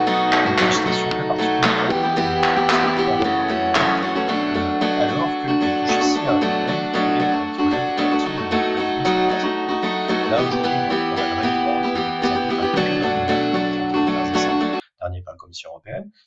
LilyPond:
<<
  \new Staff \with { instrumentName = "Reed electric piano" } { \time 4/4 \key e \dorian \tempo 4 = 114 <dis' a' b' fis''>2.~ <dis' a' b' fis''>8 <e' g' b' g''>8~ | <e' g' b' g''>2 <e' a' cis'' fis''>2 | r1 | r1 |
r1 | r1 | r1 | }
  \new Staff \with { instrumentName = "Steel-string acoustic guitar" } { \time 4/4 \key e \dorian <b, fis a dis' fis'>8. <a dis' fis'>16 <b, fis a dis' fis'>16 <a dis' fis'>16 <fis a dis' fis'>4 <fis a dis' fis'>8 <b, fis a dis' fis'>8 <e b e' g'>16 <b e' g'>16 | <e b e' g'>8. <b e' g'>16 <e b e' g'>16 <b e' g'>16 <e b e' g'>8 <fis, cis e a cis' fis'>8 <e a cis' fis'>8 <fis, cis e a cis' fis'>8 <e a cis' fis'>16 <e a cis' fis'>16 | <b, fis a d' fis'>8 <fis a d' fis'>8 <b, fis a d' fis'>8 <fis a d' fis'>8. <a d' fis'>16 <fis a d' fis'>8 <b, fis a d' fis'>16 <a d' fis'>16 <fis a d' fis'>16 <a d' fis'>16 | <b, fis a d' fis'>8 <fis a d' fis'>8 <b, fis a d' fis'>8 <fis a d' fis'>16 <a d' fis'>8 <a d' fis'>16 <fis a d' fis'>8 <b, fis a d' fis'>16 <a d' fis'>16 <fis a dis' fis'>16 <a dis' fis'>16 |
<b, fis a dis' fis'>8 <fis a dis' fis'>8 <b, fis a dis' fis'>8 <fis a dis' fis'>16 <a dis' fis'>8 <a dis' fis'>16 <fis a dis' fis'>8 <b, fis a dis' fis'>16 <a dis' fis'>16 <e b e' g'>16 <b e' g'>16 | <e b e' g'>8 <e b e' g'>8 <e b e' g'>8 <e b e' g'>8. <b e' g'>16 <e b e' g'>8 <e b e' g'>16 <b e' g'>16 <e b e' g'>16 <b e' g'>16 | <b, fis a d' fis'>8 <fis a d' fis'>8 <b, fis a d' fis'>8 <fis a d' fis'>8. <a d' fis'>16 <fis a d' fis'>8 <b, fis a d' fis'>16 <a d' fis'>16 <fis a d' fis'>16 <a d' fis'>16 | }
  \new Staff \with { instrumentName = "Upright bass" } { \clef bass \time 4/4 \key e \dorian b,,8. b,,8. b,,2 e,8~ | e,8 r16 e,4~ e,16 fis,2 | r1 | r1 |
r1 | r1 | b,,8. b,,8. b,,2 r8 | }
  \new DrumStaff \with { instrumentName = "Drums" } \drummode { \time 4/4 r8 hc8 hc4 bd4 hc8 bd8 | r8 hc8 hc4 bd4 hc4 | r4 r4 r4 r4 | r4 r4 r4 r4 |
r4 r4 r4 r4 | r4 r4 r4 r4 | r4 r4 r4 r4 | }
>>